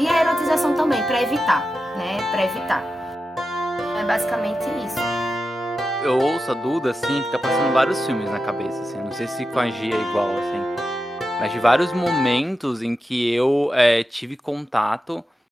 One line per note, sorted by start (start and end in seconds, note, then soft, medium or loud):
0.00 0.46 C4 soft
0.04 2.55 F2 medium
0.10 0.92 F4 medium
0.46 1.73 C4 soft
0.92 1.33 G4 medium
1.36 2.17 A4 medium
1.75 2.57 C4 soft
2.19 3.37 A4 loud
2.56 4.99 F2 medium
3.37 4.59 F4 medium
3.79 5.00 D4 medium
4.20 4.59 A3 soft
4.60 4.95 A3 soft
4.97 7.43 A#2 medium
4.97 5.78 F4 loud
5.78 6.20 G4 medium
6.20 7.02 A4 medium
7.03 7.43 A#4 loud
7.43 9.89 C3 medium
7.43 9.90 E3 medium
7.43 9.52 A#3 soft
7.43 8.25 E4 soft
7.43 9.09 G4 medium
8.27 9.90 E4 soft
9.11 9.90 G4 soft
9.53 9.90 A#3 soft
9.92 12.40 F2 medium
9.92 10.77 F4 medium
10.37 11.63 C4 soft
10.77 11.20 G4 medium
11.21 12.04 A4 medium
11.64 12.40 C4 soft
12.06 12.40 A4 medium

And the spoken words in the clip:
E a erotização também, para evitar, né? Para evitar. É basicamente isso. Eu ouço a Duda, assim, fica passando vários filmes na cabeça, assim. Não sei se com a Gia é igual, assim. Mas de vários momentos em que eu é, tive contato